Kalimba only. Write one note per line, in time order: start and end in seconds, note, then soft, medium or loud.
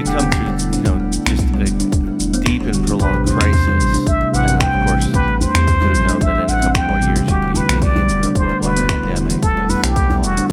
0.19 0.31 B3 loud
0.46 0.54 G3 loud
0.73 0.85 D4 medium
1.00 1.12 A3 medium
1.27 1.34 B3 medium
1.54 1.61 G3 loud
1.80 1.92 D4 medium
2.07 2.19 A3 medium
2.34 2.46 B3 loud
2.60 2.68 G3 loud
2.87 2.99 D4 medium
3.14 3.26 A3 medium
3.41 3.48 C4 medium
3.67 3.75 G3 loud
3.94 4.06 D4 medium
4.21 4.33 A3 medium
4.48 4.60 C4 loud
4.74 4.82 G3 loud
5.01 5.27 E3 medium
5.28 5.40 A3 medium
5.55 5.62 C4 medium
5.82 5.89 G3 loud
6.09 6.21 D4 medium
6.35 6.48 A3 medium
6.62 6.74 C4 loud
6.89 6.96 G3 loud
7.15 7.28 E3 medium
7.43 7.55 A3 medium
7.69 7.77 B3 medium
7.96 8.04 G3 loud
8.23 8.35 D4 medium
8.50 8.62 A3 medium
8.77 8.89 B3 loud
9.03 9.11 G3 loud
9.30 9.56 E3 medium
9.57 9.69 A3 medium
9.84 9.91 B3 medium
10.11 10.18 G3 loud
10.37 10.50 D4 medium